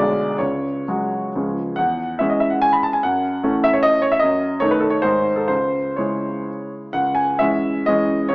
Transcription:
Already playing: B1 D3 G#3 G#4 D5
0.38 C#2 C#5
0.88 F#3 G#3 F#4
1.35 C#2 F3 G#3 C#4
1.76 E2 F#5
2.19 E3 G#3 C#4 E5
2.30 D#5
2.40 E5
2.50 F#5
2.62 G#5
2.73 B5
2.83 A5
2.93 G#5
3.03 F#2 F#5
3.43 E3 A3 C#4
3.64 E5
3.73 C#5
3.83 D#5
4.02 C#5
4.12 E5
4.19 F#2 D#5
4.60 D#3 A3 D#4 C#5
4.71 B4
4.80 A4
4.90 C#5
5.02 G#2 D#3 G#3 D#4 C5
5.36 A4
5.48 C#2 C5
5.96 C#3 G#3 E4 C#5
6.93 C#2 F#5
7.15 G#5
7.39 E3 G#3 C#4 E5
7.86 E3 G#3 C#4 D#5
8.29 E2 C#5

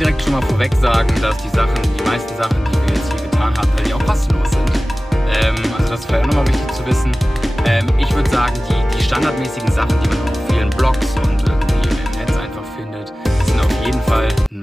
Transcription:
Already playing: G4 C5 D#5 G5 A5 C6
0.04 D#1 C4 D#4 G4 C5, kick, open hi-hat
0.19 finger snap, closed hi-hat
0.27 snare
0.42 C4 D#4 G4 A4, kick, closed hi-hat, high woodblock
0.49 G2 F4 D5 F5 D6, open hi-hat
0.58 A#3
0.64 closed hi-hat
0.72 G1 A#3 F4 G4 A4, kick
0.87 high woodblock
0.94 G1 A#3 F4 G4 A4, open hi-hat
1.09 A#3 F4 G4 A4, finger snap, kick, closed hi-hat
1.16 snare
1.31 closed hi-hat, high woodblock
1.39 open hi-hat
1.54 G1 A#3 F4 G4 A4, closed hi-hat
1.76 finger snap, closed hi-hat
1.84 kick, open hi-hat
1.99 A#3 F4 G4 A4, finger snap, closed hi-hat
2.06 snare
2.21 closed hi-hat
2.28 open hi-hat
2.43 closed hi-hat
2.51 C2 C4 D4 D#4 A#4 G5, kick
2.66 A#5, high woodblock
2.73 C2 C4 D4 D#4 A#4, open hi-hat
2.88 C4 D4 D#4 A#4, finger snap, kick, closed hi-hat
2.96 D6, snare
3.11 closed hi-hat, high woodblock
3.18 open hi-hat
3.33 C2 C4 D4 D#4 C5, closed hi-hat
3.56 finger snap, closed hi-hat
3.63 G1 C4 D4 D#4 C5, kick, open hi-hat
3.78 finger snap, closed hi-hat
3.85 snare
4.00 C4 D4 D#4 A#4, kick, closed hi-hat, high woodblock
4.08 G1, open hi-hat
4.23 closed hi-hat
4.30 F1 C4 D#4 F4 A#4 C5, kick
4.45 D#5, high woodblock
4.52 F1 C4 D#4 F4 A#4, open hi-hat
4.67 C4 D#4 F4 A#4, finger snap, kick, closed hi-hat
4.75 snare
4.90 closed hi-hat, high woodblock
4.97 open hi-hat
5.12 F1 C4 D#4 F4 A#4, closed hi-hat
5.35 finger snap, closed hi-hat
5.42 D#1, kick, open hi-hat
5.57 finger snap, closed hi-hat
5.64 snare
5.79 D#1 C4 D#4 F4 A#4, closed hi-hat
5.87 open hi-hat
6.02 closed hi-hat
6.09 A1 C4 D#4 G4 A4 C5 A5, kick
6.24 high woodblock
6.31 A1 C4 D#4 G4 A4, open hi-hat
6.46 C4 D#4 G4 A4 C5, finger snap, kick, closed hi-hat
6.54 snare
6.69 closed hi-hat, high woodblock
6.76 open hi-hat
6.81 A5
6.91 A1 C4 D#4 G4 C5, closed hi-hat
7.14 finger snap, closed hi-hat
7.21 D#1 C4 D#4 G4 C5, kick, open hi-hat
7.36 finger snap, closed hi-hat
7.43 snare
7.58 C4 D#4 G4 A4, kick, closed hi-hat, high woodblock
7.66 G2 A#3 F4 D5 F5 A5, open hi-hat
7.81 A#3, closed hi-hat
7.88 G1 A#3 F4 G4 A4, kick
8.03 high woodblock
8.10 G1 A#3 F4 G4 A4, open hi-hat
8.25 A#3 F4 G4 A4, finger snap, kick, closed hi-hat
8.33 snare
8.48 closed hi-hat, high woodblock
8.55 open hi-hat
8.70 G1 A#3 F4 G4 A4, closed hi-hat
8.93 finger snap, closed hi-hat
9.00 kick, open hi-hat
9.15 A#3 F4 G4 A4, finger snap, closed hi-hat
9.22 snare
9.37 closed hi-hat
9.45 open hi-hat
9.60 closed hi-hat
9.67 C2 C4 D4 D#4 A#4 C5 G5, kick
9.82 high woodblock
9.90 C2 C4 D4 D#4 A#4, open hi-hat
9.95 A#5
10.04 C4 D4 D#4 A#4 D6, finger snap, kick, closed hi-hat
10.12 snare
10.27 closed hi-hat, high woodblock
10.34 open hi-hat
10.49 C2 C4 D4 D#4 C5, closed hi-hat
10.72 finger snap, closed hi-hat
10.79 G1 C4 D4 D#4 C5, kick, open hi-hat
10.94 finger snap, closed hi-hat
11.02 snare
11.17 C4 D4 D#4 A#4, kick, closed hi-hat, high woodblock
11.24 G1, open hi-hat
11.39 closed hi-hat
11.46 F1 C4 D#4 F4 A#4 C5 D#5, kick
11.61 closed hi-hat, high woodblock
11.69 F1 C4 D#4 F4 A#4, open hi-hat
11.84 C4 D#4 F4 A#4, finger snap, kick, closed hi-hat
11.91 snare
12.06 closed hi-hat, high woodblock
12.13 open hi-hat
12.28 F1 C4 D#4 F4 A#4, snare, closed hi-hat
13.25 A1 C4 D#4 G4 A4 C5 D#5 G5, kick, crash, sub drop, shaker
13.40 high woodblock, shaker
13.48 A1 C4 D#4 G4 A4, open hi-hat
13.63 C4 D#4 A4 C5 A5, finger snap, kick, closed hi-hat, shaker
13.69 C5, snare, shaker
13.85 closed hi-hat, high woodblock, shaker
13.93 open hi-hat
14.08 A1 C4 D#4 G4 C5, closed hi-hat, shaker
14.15 D#4 G4, shaker
14.30 finger snap, closed hi-hat, shaker
14.37 D#1 C4 D#4 G4 C5, kick, open hi-hat

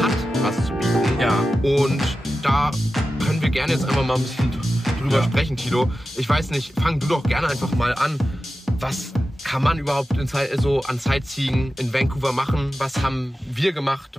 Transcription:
0.00 A#3 D4 E4 A4
0.10 C2 E3 A#3 D4 A4, kick, clap, shaker
0.24 shaker
0.34 C3 E3 A#3 D4 E4 A4, open hi-hat, shaker
0.46 A#3 D4 A4, shaker
0.57 D#2 F3 A#3 D4 G4, kick, shaker
0.70 A#3 D4 F4 G4, high conga, shaker
0.81 A#1 F3 A#3 D4 G4, open hi-hat, shaker
0.94 A#3 D4 F4 G4, muted fingered electric bass stroke, shaker
1.05 D#2 F3 A#3 D4 G4, kick, clap
1.18 A#3 D4 F4 G4, shaker
1.29 A#1 F3 A#3 D4 G4, open hi-hat, high conga, shaker
1.42 shaker
1.53 C2, kick, shaker
1.66 shaker
1.77 C3, open hi-hat, low conga, shaker
1.90 muted fingered electric bass stroke, high conga, shaker
2.01 C2, kick, clap
2.14 shaker
2.25 D2, open hi-hat, shaker
2.38 shaker
2.49 D2, kick, shaker
2.61 high conga, shaker
2.73 A1, open hi-hat, shaker
2.85 muted fingered electric bass stroke, shaker
2.96 D2, kick, clap
3.20 A1, open hi-hat, high conga, shaker
3.33 shaker
3.44 C2, kick, shaker
3.56 shaker
3.68 C3, open hi-hat, low conga, shaker
3.80 muted fingered electric bass stroke, high conga, shaker
3.91 C2, kick, clap
4.04 shaker
4.15 C3, open hi-hat, shaker
4.28 shaker
4.39 D#2, kick, clap
4.52 high conga, shaker
4.63 A#1, open hi-hat, shaker
4.75 muted fingered electric bass stroke, shaker
4.87 D#2, kick, clap
5.00 shaker
5.10 A#1, open hi-hat, high conga, shaker
5.24 shaker
5.34 kick, shaker
5.48 shaker
5.58 open hi-hat, low conga, shaker
5.71 high conga, shaker
5.82 kick, shaker
5.95 shaker
6.06 open hi-hat, shaker
6.19 shaker
6.30 kick
6.42 high conga, shaker
6.53 open hi-hat, shaker
6.67 shaker
6.77 kick
6.90 shaker
7.01 open hi-hat, high conga, shaker
7.14 shaker
7.25 kick, shaker
7.38 shaker
7.49 open hi-hat, low conga, shaker
7.61 high conga, shaker
7.72 kick, shaker
7.86 shaker
7.96 open hi-hat, shaker
8.10 shaker
8.20 kick, shaker
8.33 high conga, shaker
8.44 open hi-hat, shaker
8.57 shaker
8.68 kick
8.81 shaker
8.91 open hi-hat, high conga, shaker
9.05 shaker
9.15 kick
9.39 open hi-hat
9.63 kick
9.87 open hi-hat
10.11 kick
10.34 open hi-hat
10.58 kick
10.82 open hi-hat
11.06 kick
11.30 open hi-hat
11.53 kick
11.77 open hi-hat
12.01 kick
12.25 open hi-hat
12.49 kick
12.72 open hi-hat
12.96 kick, snare, clap

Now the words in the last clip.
hat was zu bieten. Ja. Und da können wir gerne jetzt einfach mal ein bisschen drüber Ja. sprechen, Tilo. Ich weiß nicht, fang du doch gerne einfach mal an. Was kann man überhaupt in, so an Sightseeing in Vancouver machen? Was haben wir gemacht?